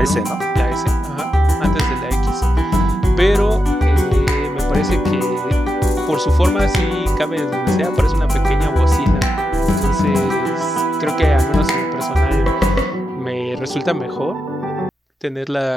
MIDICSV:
0, 0, Header, 1, 6, 480
1, 0, Start_track
1, 0, Key_signature, 1, "major"
1, 0, Tempo, 618557
1, 431, Time_signature, 4, 2, 24, 8
1, 11555, End_track
2, 0, Start_track
2, 0, Title_t, "Synth texture"
2, 0, Program_c, 0, 99
2, 10037, Note_on_c, 0, 69, 71
2, 10039, Note_on_c, 0, 81, 83
2, 11555, Note_off_c, 0, 69, 0
2, 11555, Note_off_c, 0, 81, 0
2, 11555, End_track
3, 0, Start_track
3, 0, Title_t, "Analog synth pad"
3, 0, Program_c, 1, 89
3, 2350, Note_on_c, 1, 62, 82
3, 2351, Note_on_c, 1, 71, 92
3, 2352, Note_on_c, 1, 78, 75
3, 4253, Note_off_c, 1, 78, 0
3, 6159, Note_off_c, 1, 62, 0
3, 6160, Note_off_c, 1, 71, 0
3, 6185, Note_on_c, 1, 71, 86
3, 6189, Note_on_c, 1, 64, 97
3, 9997, Note_off_c, 1, 71, 0
3, 9999, Note_off_c, 1, 64, 0
3, 10030, Note_on_c, 1, 43, 69
3, 10031, Note_on_c, 1, 71, 82
3, 10032, Note_on_c, 1, 50, 66
3, 11555, Note_off_c, 1, 43, 0
3, 11555, Note_off_c, 1, 50, 0
3, 11555, Note_off_c, 1, 71, 0
3, 11555, End_track
4, 0, Start_track
4, 0, Title_t, "Kora"
4, 0, Program_c, 2, 46
4, 0, Note_on_c, 2, 52, 70
4, 0, Note_on_c, 2, 59, 82
4, 0, Note_on_c, 2, 64, 70
4, 0, Note_on_c, 2, 67, 90
4, 196, Note_on_c, 2, 60, 72
4, 243, Note_off_c, 2, 59, 0
4, 310, Note_off_c, 2, 67, 0
4, 313, Note_on_c, 2, 67, 99
4, 426, Note_off_c, 2, 52, 0
4, 436, Note_on_c, 2, 52, 83
4, 551, Note_off_c, 2, 64, 0
4, 555, Note_on_c, 2, 64, 73
4, 673, Note_on_c, 2, 59, 69
4, 720, Note_off_c, 2, 60, 0
4, 919, Note_on_c, 2, 60, 73
4, 965, Note_off_c, 2, 59, 0
4, 1031, Note_off_c, 2, 67, 0
4, 1035, Note_on_c, 2, 67, 92
4, 1144, Note_off_c, 2, 52, 0
4, 1153, Note_on_c, 2, 52, 71
4, 1272, Note_off_c, 2, 64, 0
4, 1275, Note_on_c, 2, 64, 75
4, 1398, Note_on_c, 2, 59, 78
4, 1444, Note_off_c, 2, 60, 0
4, 1638, Note_off_c, 2, 67, 0
4, 1641, Note_on_c, 2, 67, 70
4, 1761, Note_on_c, 2, 60, 69
4, 1807, Note_off_c, 2, 59, 0
4, 1878, Note_on_c, 2, 59, 68
4, 1925, Note_off_c, 2, 60, 0
4, 1985, Note_off_c, 2, 52, 0
4, 1994, Note_on_c, 2, 52, 89
4, 2112, Note_off_c, 2, 64, 0
4, 2115, Note_on_c, 2, 64, 89
4, 2356, Note_on_c, 2, 54, 77
4, 2390, Note_off_c, 2, 52, 0
4, 2402, Note_off_c, 2, 67, 0
4, 2474, Note_on_c, 2, 66, 72
4, 2593, Note_off_c, 2, 59, 0
4, 2596, Note_on_c, 2, 59, 69
4, 2836, Note_on_c, 2, 62, 71
4, 2956, Note_on_c, 2, 67, 96
4, 3003, Note_off_c, 2, 66, 0
4, 3064, Note_off_c, 2, 54, 0
4, 3074, Note_on_c, 2, 54, 73
4, 3120, Note_off_c, 2, 67, 0
4, 3195, Note_on_c, 2, 66, 73
4, 3316, Note_off_c, 2, 59, 0
4, 3319, Note_on_c, 2, 59, 78
4, 3331, Note_off_c, 2, 64, 0
4, 3554, Note_off_c, 2, 62, 0
4, 3557, Note_on_c, 2, 62, 68
4, 3680, Note_on_c, 2, 67, 88
4, 3727, Note_off_c, 2, 66, 0
4, 3788, Note_off_c, 2, 54, 0
4, 3797, Note_on_c, 2, 54, 78
4, 3844, Note_off_c, 2, 67, 0
4, 3919, Note_on_c, 2, 66, 74
4, 4036, Note_off_c, 2, 59, 0
4, 4039, Note_on_c, 2, 59, 74
4, 4273, Note_off_c, 2, 62, 0
4, 4276, Note_on_c, 2, 62, 77
4, 4395, Note_on_c, 2, 67, 95
4, 4442, Note_off_c, 2, 66, 0
4, 4505, Note_off_c, 2, 54, 0
4, 4514, Note_on_c, 2, 54, 67
4, 4561, Note_off_c, 2, 67, 0
4, 4634, Note_on_c, 2, 66, 75
4, 4750, Note_off_c, 2, 59, 0
4, 4753, Note_on_c, 2, 59, 75
4, 4993, Note_off_c, 2, 62, 0
4, 4997, Note_on_c, 2, 62, 78
4, 5117, Note_on_c, 2, 67, 101
4, 5163, Note_off_c, 2, 66, 0
4, 5228, Note_off_c, 2, 54, 0
4, 5238, Note_on_c, 2, 54, 82
4, 5284, Note_off_c, 2, 67, 0
4, 5361, Note_on_c, 2, 66, 74
4, 5477, Note_off_c, 2, 59, 0
4, 5480, Note_on_c, 2, 59, 73
4, 5714, Note_off_c, 2, 62, 0
4, 5717, Note_on_c, 2, 62, 71
4, 5838, Note_on_c, 2, 67, 94
4, 5884, Note_off_c, 2, 66, 0
4, 5947, Note_off_c, 2, 54, 0
4, 5957, Note_on_c, 2, 54, 72
4, 6003, Note_off_c, 2, 67, 0
4, 6079, Note_on_c, 2, 66, 71
4, 6195, Note_off_c, 2, 59, 0
4, 6198, Note_on_c, 2, 59, 79
4, 6230, Note_off_c, 2, 54, 0
4, 6436, Note_on_c, 2, 60, 72
4, 6483, Note_off_c, 2, 59, 0
4, 6555, Note_on_c, 2, 67, 105
4, 6602, Note_off_c, 2, 66, 0
4, 6675, Note_on_c, 2, 52, 75
4, 6797, Note_on_c, 2, 64, 75
4, 6918, Note_on_c, 2, 59, 83
4, 6965, Note_off_c, 2, 60, 0
4, 7020, Note_off_c, 2, 62, 0
4, 7154, Note_on_c, 2, 60, 86
4, 7200, Note_off_c, 2, 59, 0
4, 7273, Note_off_c, 2, 67, 0
4, 7276, Note_on_c, 2, 67, 96
4, 7382, Note_off_c, 2, 52, 0
4, 7391, Note_on_c, 2, 52, 70
4, 7508, Note_off_c, 2, 64, 0
4, 7511, Note_on_c, 2, 64, 68
4, 7633, Note_on_c, 2, 59, 77
4, 7680, Note_off_c, 2, 60, 0
4, 7872, Note_on_c, 2, 60, 72
4, 7919, Note_off_c, 2, 59, 0
4, 7990, Note_off_c, 2, 67, 0
4, 7993, Note_on_c, 2, 67, 97
4, 8101, Note_off_c, 2, 52, 0
4, 8110, Note_on_c, 2, 52, 79
4, 8228, Note_off_c, 2, 64, 0
4, 8231, Note_on_c, 2, 64, 78
4, 8349, Note_on_c, 2, 59, 74
4, 8395, Note_off_c, 2, 60, 0
4, 8587, Note_on_c, 2, 60, 75
4, 8633, Note_off_c, 2, 59, 0
4, 8708, Note_off_c, 2, 67, 0
4, 8711, Note_on_c, 2, 67, 100
4, 8822, Note_off_c, 2, 52, 0
4, 8832, Note_on_c, 2, 52, 80
4, 8948, Note_off_c, 2, 64, 0
4, 8951, Note_on_c, 2, 64, 77
4, 9073, Note_on_c, 2, 59, 85
4, 9120, Note_off_c, 2, 60, 0
4, 9317, Note_on_c, 2, 60, 74
4, 9363, Note_off_c, 2, 59, 0
4, 9430, Note_off_c, 2, 67, 0
4, 9434, Note_on_c, 2, 67, 101
4, 9542, Note_off_c, 2, 52, 0
4, 9551, Note_on_c, 2, 52, 78
4, 9667, Note_off_c, 2, 64, 0
4, 9671, Note_on_c, 2, 64, 71
4, 9788, Note_on_c, 2, 59, 81
4, 9835, Note_off_c, 2, 60, 0
4, 10033, Note_on_c, 2, 54, 64
4, 10070, Note_off_c, 2, 52, 0
4, 10080, Note_off_c, 2, 67, 0
4, 10145, Note_on_c, 2, 66, 59
4, 10265, Note_off_c, 2, 59, 0
4, 10268, Note_on_c, 2, 59, 61
4, 10507, Note_on_c, 2, 62, 62
4, 10628, Note_on_c, 2, 67, 78
4, 10674, Note_off_c, 2, 66, 0
4, 10738, Note_off_c, 2, 54, 0
4, 10748, Note_on_c, 2, 54, 61
4, 10794, Note_off_c, 2, 67, 0
4, 10869, Note_on_c, 2, 66, 60
4, 10887, Note_off_c, 2, 64, 0
4, 10983, Note_off_c, 2, 59, 0
4, 10986, Note_on_c, 2, 59, 63
4, 11228, Note_off_c, 2, 62, 0
4, 11231, Note_on_c, 2, 62, 55
4, 11351, Note_on_c, 2, 67, 77
4, 11398, Note_off_c, 2, 66, 0
4, 11461, Note_off_c, 2, 54, 0
4, 11470, Note_on_c, 2, 54, 59
4, 11516, Note_off_c, 2, 67, 0
4, 11555, Note_off_c, 2, 54, 0
4, 11555, Note_off_c, 2, 59, 0
4, 11555, Note_off_c, 2, 62, 0
4, 11555, End_track
5, 0, Start_track
5, 0, Title_t, "Sub bass"
5, 0, Program_c, 3, 38
5, 1031, Note_on_c, 3, 38, 88
5, 1183, Note_off_c, 3, 38, 0
5, 1270, Note_on_c, 3, 31, 94
5, 1347, Note_off_c, 3, 31, 0
5, 1632, Note_on_c, 3, 31, 97
5, 1784, Note_off_c, 3, 31, 0
5, 1872, Note_on_c, 3, 35, 98
5, 2024, Note_off_c, 3, 35, 0
5, 2113, Note_on_c, 3, 31, 94
5, 2265, Note_off_c, 3, 31, 0
5, 2351, Note_on_c, 3, 31, 99
5, 2881, Note_off_c, 3, 31, 0
5, 2952, Note_on_c, 3, 38, 94
5, 3104, Note_off_c, 3, 38, 0
5, 3192, Note_on_c, 3, 31, 104
5, 3268, Note_off_c, 3, 31, 0
5, 3554, Note_on_c, 3, 26, 83
5, 3705, Note_off_c, 3, 26, 0
5, 3792, Note_on_c, 3, 31, 89
5, 3868, Note_off_c, 3, 31, 0
5, 4874, Note_on_c, 3, 38, 94
5, 5025, Note_off_c, 3, 38, 0
5, 5110, Note_on_c, 3, 31, 100
5, 5187, Note_off_c, 3, 31, 0
5, 5471, Note_on_c, 3, 31, 109
5, 5547, Note_off_c, 3, 31, 0
5, 6192, Note_on_c, 3, 31, 99
5, 6721, Note_off_c, 3, 31, 0
5, 6791, Note_on_c, 3, 38, 100
5, 6943, Note_off_c, 3, 38, 0
5, 7031, Note_on_c, 3, 31, 101
5, 7107, Note_off_c, 3, 31, 0
5, 7387, Note_on_c, 3, 26, 84
5, 7542, Note_off_c, 3, 26, 0
5, 7623, Note_on_c, 3, 31, 100
5, 7703, Note_off_c, 3, 31, 0
5, 8704, Note_on_c, 3, 38, 99
5, 8860, Note_off_c, 3, 38, 0
5, 8946, Note_on_c, 3, 31, 101
5, 9025, Note_off_c, 3, 31, 0
5, 9423, Note_on_c, 3, 38, 94
5, 9503, Note_off_c, 3, 38, 0
5, 9545, Note_on_c, 3, 31, 96
5, 9701, Note_off_c, 3, 31, 0
5, 9784, Note_on_c, 3, 31, 97
5, 9940, Note_off_c, 3, 31, 0
5, 11555, End_track
6, 0, Start_track
6, 0, Title_t, "Drums"
6, 74, Note_on_c, 9, 64, 57
6, 81, Note_on_c, 9, 69, 21
6, 152, Note_off_c, 9, 64, 0
6, 159, Note_off_c, 9, 69, 0
6, 198, Note_on_c, 9, 69, 74
6, 276, Note_off_c, 9, 69, 0
6, 321, Note_on_c, 9, 69, 32
6, 398, Note_off_c, 9, 69, 0
6, 431, Note_on_c, 9, 36, 118
6, 438, Note_on_c, 9, 69, 42
6, 509, Note_off_c, 9, 36, 0
6, 516, Note_off_c, 9, 69, 0
6, 560, Note_on_c, 9, 69, 23
6, 638, Note_off_c, 9, 69, 0
6, 672, Note_on_c, 9, 36, 105
6, 680, Note_on_c, 9, 69, 72
6, 750, Note_off_c, 9, 36, 0
6, 758, Note_off_c, 9, 69, 0
6, 805, Note_on_c, 9, 69, 33
6, 882, Note_off_c, 9, 69, 0
6, 919, Note_on_c, 9, 69, 44
6, 997, Note_off_c, 9, 69, 0
6, 1039, Note_on_c, 9, 69, 10
6, 1117, Note_off_c, 9, 69, 0
6, 1120, Note_on_c, 9, 69, 14
6, 1159, Note_off_c, 9, 69, 0
6, 1159, Note_on_c, 9, 69, 70
6, 1236, Note_off_c, 9, 69, 0
6, 1272, Note_on_c, 9, 64, 53
6, 1279, Note_on_c, 9, 69, 35
6, 1350, Note_off_c, 9, 64, 0
6, 1356, Note_off_c, 9, 69, 0
6, 1391, Note_on_c, 9, 36, 121
6, 1393, Note_on_c, 9, 26, 78
6, 1400, Note_on_c, 9, 69, 45
6, 1469, Note_off_c, 9, 36, 0
6, 1471, Note_off_c, 9, 26, 0
6, 1478, Note_off_c, 9, 69, 0
6, 1522, Note_on_c, 9, 69, 23
6, 1600, Note_off_c, 9, 69, 0
6, 1638, Note_on_c, 9, 69, 78
6, 1716, Note_off_c, 9, 69, 0
6, 1759, Note_on_c, 9, 69, 31
6, 1837, Note_off_c, 9, 69, 0
6, 1880, Note_on_c, 9, 69, 47
6, 1957, Note_off_c, 9, 69, 0
6, 2003, Note_on_c, 9, 69, 21
6, 2081, Note_off_c, 9, 69, 0
6, 2113, Note_on_c, 9, 64, 70
6, 2120, Note_on_c, 9, 69, 69
6, 2191, Note_off_c, 9, 64, 0
6, 2198, Note_off_c, 9, 69, 0
6, 2242, Note_on_c, 9, 69, 32
6, 2320, Note_off_c, 9, 69, 0
6, 2352, Note_on_c, 9, 36, 103
6, 2362, Note_on_c, 9, 69, 44
6, 2430, Note_off_c, 9, 36, 0
6, 2440, Note_off_c, 9, 69, 0
6, 2482, Note_on_c, 9, 69, 22
6, 2560, Note_off_c, 9, 69, 0
6, 2600, Note_on_c, 9, 69, 71
6, 2677, Note_off_c, 9, 69, 0
6, 2722, Note_on_c, 9, 69, 34
6, 2800, Note_off_c, 9, 69, 0
6, 2839, Note_on_c, 9, 69, 41
6, 2916, Note_off_c, 9, 69, 0
6, 2962, Note_on_c, 9, 69, 22
6, 3040, Note_off_c, 9, 69, 0
6, 3085, Note_on_c, 9, 69, 76
6, 3162, Note_off_c, 9, 69, 0
6, 3193, Note_on_c, 9, 36, 96
6, 3204, Note_on_c, 9, 69, 33
6, 3271, Note_off_c, 9, 36, 0
6, 3281, Note_off_c, 9, 69, 0
6, 3314, Note_on_c, 9, 36, 114
6, 3320, Note_on_c, 9, 26, 69
6, 3327, Note_on_c, 9, 69, 44
6, 3392, Note_off_c, 9, 36, 0
6, 3397, Note_off_c, 9, 26, 0
6, 3404, Note_off_c, 9, 69, 0
6, 3446, Note_on_c, 9, 69, 22
6, 3523, Note_off_c, 9, 69, 0
6, 3566, Note_on_c, 9, 69, 74
6, 3643, Note_off_c, 9, 69, 0
6, 3683, Note_on_c, 9, 64, 70
6, 3690, Note_on_c, 9, 69, 30
6, 3761, Note_off_c, 9, 64, 0
6, 3767, Note_off_c, 9, 69, 0
6, 3811, Note_on_c, 9, 69, 45
6, 3888, Note_off_c, 9, 69, 0
6, 3922, Note_on_c, 9, 64, 54
6, 3929, Note_on_c, 9, 69, 22
6, 4000, Note_off_c, 9, 64, 0
6, 4007, Note_off_c, 9, 69, 0
6, 4048, Note_on_c, 9, 69, 70
6, 4126, Note_off_c, 9, 69, 0
6, 4166, Note_on_c, 9, 69, 31
6, 4243, Note_off_c, 9, 69, 0
6, 4275, Note_on_c, 9, 36, 106
6, 4285, Note_on_c, 9, 69, 41
6, 4353, Note_off_c, 9, 36, 0
6, 4363, Note_off_c, 9, 69, 0
6, 4407, Note_on_c, 9, 69, 22
6, 4484, Note_off_c, 9, 69, 0
6, 4517, Note_on_c, 9, 36, 96
6, 4521, Note_on_c, 9, 69, 62
6, 4554, Note_off_c, 9, 69, 0
6, 4554, Note_on_c, 9, 69, 55
6, 4582, Note_off_c, 9, 69, 0
6, 4582, Note_on_c, 9, 69, 45
6, 4594, Note_off_c, 9, 36, 0
6, 4612, Note_off_c, 9, 69, 0
6, 4612, Note_on_c, 9, 69, 37
6, 4641, Note_off_c, 9, 69, 0
6, 4641, Note_on_c, 9, 69, 33
6, 4673, Note_off_c, 9, 69, 0
6, 4673, Note_on_c, 9, 69, 27
6, 4704, Note_off_c, 9, 69, 0
6, 4704, Note_on_c, 9, 69, 23
6, 4735, Note_off_c, 9, 69, 0
6, 4735, Note_on_c, 9, 69, 18
6, 4763, Note_off_c, 9, 69, 0
6, 4763, Note_on_c, 9, 69, 42
6, 4841, Note_off_c, 9, 69, 0
6, 4883, Note_on_c, 9, 69, 22
6, 4961, Note_off_c, 9, 69, 0
6, 5002, Note_on_c, 9, 69, 69
6, 5080, Note_off_c, 9, 69, 0
6, 5124, Note_on_c, 9, 69, 32
6, 5202, Note_off_c, 9, 69, 0
6, 5235, Note_on_c, 9, 36, 120
6, 5236, Note_on_c, 9, 26, 73
6, 5243, Note_on_c, 9, 69, 42
6, 5313, Note_off_c, 9, 36, 0
6, 5314, Note_off_c, 9, 26, 0
6, 5321, Note_off_c, 9, 69, 0
6, 5365, Note_on_c, 9, 69, 21
6, 5443, Note_off_c, 9, 69, 0
6, 5484, Note_on_c, 9, 69, 68
6, 5562, Note_off_c, 9, 69, 0
6, 5603, Note_on_c, 9, 69, 29
6, 5680, Note_off_c, 9, 69, 0
6, 5725, Note_on_c, 9, 69, 47
6, 5802, Note_off_c, 9, 69, 0
6, 5840, Note_on_c, 9, 69, 18
6, 5917, Note_off_c, 9, 69, 0
6, 5952, Note_on_c, 9, 64, 72
6, 5959, Note_on_c, 9, 69, 68
6, 6029, Note_off_c, 9, 64, 0
6, 6036, Note_off_c, 9, 69, 0
6, 6079, Note_on_c, 9, 69, 30
6, 6157, Note_off_c, 9, 69, 0
6, 6159, Note_on_c, 9, 69, 23
6, 6192, Note_on_c, 9, 36, 107
6, 6200, Note_off_c, 9, 69, 0
6, 6200, Note_on_c, 9, 69, 41
6, 6270, Note_off_c, 9, 36, 0
6, 6277, Note_off_c, 9, 69, 0
6, 6321, Note_on_c, 9, 69, 23
6, 6399, Note_off_c, 9, 69, 0
6, 6440, Note_on_c, 9, 69, 69
6, 6518, Note_off_c, 9, 69, 0
6, 6563, Note_on_c, 9, 69, 31
6, 6641, Note_off_c, 9, 69, 0
6, 6684, Note_on_c, 9, 69, 43
6, 6761, Note_off_c, 9, 69, 0
6, 6801, Note_on_c, 9, 69, 21
6, 6879, Note_off_c, 9, 69, 0
6, 6922, Note_on_c, 9, 69, 67
6, 7000, Note_off_c, 9, 69, 0
6, 7030, Note_on_c, 9, 36, 92
6, 7034, Note_on_c, 9, 64, 64
6, 7108, Note_off_c, 9, 36, 0
6, 7111, Note_off_c, 9, 64, 0
6, 7149, Note_on_c, 9, 36, 108
6, 7154, Note_on_c, 9, 26, 73
6, 7161, Note_on_c, 9, 69, 43
6, 7227, Note_off_c, 9, 36, 0
6, 7232, Note_off_c, 9, 26, 0
6, 7239, Note_off_c, 9, 69, 0
6, 7282, Note_on_c, 9, 69, 21
6, 7359, Note_off_c, 9, 69, 0
6, 7400, Note_on_c, 9, 69, 32
6, 7428, Note_off_c, 9, 69, 0
6, 7428, Note_on_c, 9, 69, 38
6, 7463, Note_off_c, 9, 69, 0
6, 7463, Note_on_c, 9, 69, 38
6, 7491, Note_off_c, 9, 69, 0
6, 7491, Note_on_c, 9, 69, 45
6, 7515, Note_on_c, 9, 64, 80
6, 7522, Note_off_c, 9, 69, 0
6, 7522, Note_on_c, 9, 69, 51
6, 7548, Note_off_c, 9, 69, 0
6, 7548, Note_on_c, 9, 69, 49
6, 7579, Note_off_c, 9, 69, 0
6, 7579, Note_on_c, 9, 69, 57
6, 7593, Note_off_c, 9, 64, 0
6, 7611, Note_off_c, 9, 69, 0
6, 7611, Note_on_c, 9, 69, 60
6, 7644, Note_off_c, 9, 69, 0
6, 7644, Note_on_c, 9, 69, 45
6, 7721, Note_off_c, 9, 69, 0
6, 7755, Note_on_c, 9, 64, 56
6, 7762, Note_on_c, 9, 69, 20
6, 7816, Note_off_c, 9, 64, 0
6, 7816, Note_on_c, 9, 64, 42
6, 7839, Note_off_c, 9, 69, 0
6, 7877, Note_off_c, 9, 64, 0
6, 7877, Note_on_c, 9, 64, 35
6, 7884, Note_on_c, 9, 69, 67
6, 7936, Note_off_c, 9, 64, 0
6, 7936, Note_on_c, 9, 64, 29
6, 7961, Note_off_c, 9, 69, 0
6, 8004, Note_on_c, 9, 69, 31
6, 8014, Note_off_c, 9, 64, 0
6, 8081, Note_off_c, 9, 69, 0
6, 8120, Note_on_c, 9, 69, 41
6, 8198, Note_off_c, 9, 69, 0
6, 8243, Note_on_c, 9, 69, 22
6, 8320, Note_off_c, 9, 69, 0
6, 8363, Note_on_c, 9, 69, 70
6, 8440, Note_off_c, 9, 69, 0
6, 8481, Note_on_c, 9, 69, 32
6, 8559, Note_off_c, 9, 69, 0
6, 8601, Note_on_c, 9, 69, 44
6, 8678, Note_off_c, 9, 69, 0
6, 8722, Note_on_c, 9, 69, 22
6, 8800, Note_off_c, 9, 69, 0
6, 8840, Note_on_c, 9, 69, 70
6, 8918, Note_off_c, 9, 69, 0
6, 8953, Note_on_c, 9, 64, 61
6, 8960, Note_on_c, 9, 69, 14
6, 9016, Note_off_c, 9, 69, 0
6, 9016, Note_on_c, 9, 69, 18
6, 9031, Note_off_c, 9, 64, 0
6, 9071, Note_on_c, 9, 26, 80
6, 9078, Note_off_c, 9, 69, 0
6, 9078, Note_on_c, 9, 69, 43
6, 9141, Note_off_c, 9, 69, 0
6, 9141, Note_on_c, 9, 69, 26
6, 9149, Note_off_c, 9, 26, 0
6, 9218, Note_off_c, 9, 69, 0
6, 9320, Note_on_c, 9, 69, 72
6, 9398, Note_off_c, 9, 69, 0
6, 9440, Note_on_c, 9, 69, 30
6, 9517, Note_off_c, 9, 69, 0
6, 9559, Note_on_c, 9, 69, 43
6, 9637, Note_off_c, 9, 69, 0
6, 9671, Note_on_c, 9, 37, 48
6, 9678, Note_on_c, 9, 69, 21
6, 9749, Note_off_c, 9, 37, 0
6, 9756, Note_off_c, 9, 69, 0
6, 9792, Note_on_c, 9, 37, 73
6, 9792, Note_on_c, 9, 64, 75
6, 9799, Note_on_c, 9, 69, 72
6, 9870, Note_off_c, 9, 37, 0
6, 9870, Note_off_c, 9, 64, 0
6, 9877, Note_off_c, 9, 69, 0
6, 9913, Note_on_c, 9, 37, 81
6, 9919, Note_on_c, 9, 69, 33
6, 9990, Note_off_c, 9, 37, 0
6, 9997, Note_off_c, 9, 69, 0
6, 11555, End_track
0, 0, End_of_file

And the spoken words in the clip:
S, ¿no? La S, ajá, antes de la X. Pero eh, me parece que por su forma sí cabe donde sea, parece una pequeña bocina. Entonces, creo que al menos en lo personal me resulta mejor tenerla